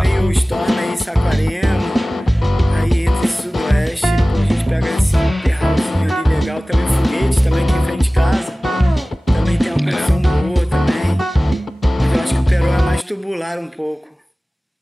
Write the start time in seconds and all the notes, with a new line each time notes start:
0.05 G1 G3 B3 F4 A4, kick, closed hi-hat, muted conga
0.20 muted overdriven electric guitar stroke
0.36 muted overdriven electric guitar stroke, kick, closed hi-hat, muted conga
0.52 G3 B3 F4 A4, muted fingered electric bass stroke
0.68 G3 B3 F4 A4, snare, closed hi-hat, high conga
1.00 muted fingered electric bass stroke, muted overdriven electric guitar stroke, closed hi-hat
1.16 A1 G3 B3 F4 A4, kick
1.31 G1, muted overdriven electric guitar stroke, closed hi-hat, muted conga, low conga
1.47 muted overdriven electric guitar stroke
1.63 G2 G3 B3 F4 A4, kick, closed hi-hat, muted conga, low conga
1.79 G3 B3 F4 A4, snare, closed hi-hat
1.94 G3 B3 F4 A4, snare, closed hi-hat, high conga
2.12 high conga
2.26 A1, muted overdriven electric guitar stroke, kick, snare, closed hi-hat
2.42 F#1 G3 B3 F4 B4, closed hi-hat
2.58 G1 G3 B3 F4 B4, kick, closed hi-hat, muted conga
2.91 muted overdriven electric guitar stroke, kick, closed hi-hat, muted conga
3.07 G3 B3 F4 B4, muted fingered electric bass stroke, kick
3.23 muted overdriven electric guitar stroke, snare, closed hi-hat, high conga
3.39 muted overdriven electric guitar stroke
3.54 G3 B3 F4 A4, muted fingered electric bass stroke, open hi-hat
3.71 B1, muted overdriven electric guitar stroke, kick
3.86 closed hi-hat, muted conga
4.03 A1 F4, muted overdriven electric guitar stroke
4.18 G1 G3 B3 F4 A4, kick, closed hi-hat, muted conga
4.34 G1, muted overdriven electric guitar stroke, snare, closed hi-hat
4.50 A1, muted overdriven electric guitar stroke, snare, closed hi-hat, high conga
4.67 B1, high conga
4.81 G3 B3 F4 A4, snare, open hi-hat
4.98 G1, muted overdriven electric guitar stroke, kick
5.13 D2 F#3 C4 E4 A4, kick, crash
5.29 muted overdriven electric guitar stroke
5.45 muted overdriven electric guitar stroke, kick, closed hi-hat, muted conga
5.61 D2 F#3 C4 E4 A4
5.77 F#3 C4 E4 A4, snare, closed hi-hat, high conga
5.94 F#2
6.09 F#4, muted overdriven electric guitar stroke, closed hi-hat
6.25 D2 F#3 C4 E4 A4, kick
6.41 muted overdriven electric guitar stroke, closed hi-hat, muted conga, low conga
6.57 muted overdriven electric guitar stroke
6.72 F#3 C4 E4 A4, muted fingered electric bass stroke, kick, closed hi-hat, muted conga
6.88 C2 F#3 C4 E4 A4, snare
7.04 F#3 C4 E4 A4, snare, closed hi-hat, high conga
7.21 C2, high conga
7.36 C2, muted overdriven electric guitar stroke, kick, snare, closed hi-hat
7.51 C#2 F#3 C4 E4 B4, closed hi-hat
7.68 D2 F#3 C4 E4 F#4 B4, kick, closed hi-hat, muted conga
7.99 muted overdriven electric guitar stroke, kick, closed hi-hat, muted conga
8.16 C2 F#3 C4 E4 F#4 B4, kick
8.32 muted overdriven electric guitar stroke, snare, closed hi-hat, high conga
8.48 muted overdriven electric guitar stroke
8.64 F#3 C4 E4 F#4 A4, muted fingered electric bass stroke, open hi-hat
8.79 C2, muted overdriven electric guitar stroke, kick, snare
8.96 closed hi-hat, muted conga
9.11 muted overdriven electric guitar stroke, muted fingered electric bass stroke
9.27 A1 F#3 C4 E4 A4, kick, closed hi-hat, muted conga, low conga
9.43 muted overdriven electric guitar stroke, snare, closed hi-hat
9.60 muted overdriven electric guitar stroke, snare, closed hi-hat, high conga
9.76 D3, muted overdriven electric guitar stroke, high conga
9.93 F#3 C4 E4 A4, snare, closed hi-hat
10.08 C#2, muted overdriven electric guitar stroke, kick
10.24 D2 F#3 C4 E4 F#4 A4, kick, closed hi-hat, muted conga
10.40 muted overdriven electric guitar stroke
10.56 muted overdriven electric guitar stroke, kick, closed hi-hat, muted conga
10.72 D2 F#3 C4 E4 F#4 A4
10.87 F#3 C4 E4 A4, snare, closed hi-hat, high conga
11.03 F#2
11.19 F#4, muted overdriven electric guitar stroke, open hi-hat
11.36 D2 F#3 C4 E4 A4, kick, snare
11.51 muted overdriven electric guitar stroke, closed hi-hat, muted conga, low conga
11.67 muted overdriven electric guitar stroke
11.83 F#3 C4 E4 A4, muted fingered electric bass stroke, kick, closed hi-hat, muted conga
11.98 C2 F#3 C4 E4 A4, snare, closed hi-hat
12.13 F#3 C4 E4 A4, snare, closed hi-hat, high conga
12.31 C2, high conga
12.46 C2, muted overdriven electric guitar stroke, kick, snare, closed hi-hat
12.61 C#2 F#3 C4 E4 B4
12.77 D2 F#3 C4 E4 F#4 B4, kick, closed hi-hat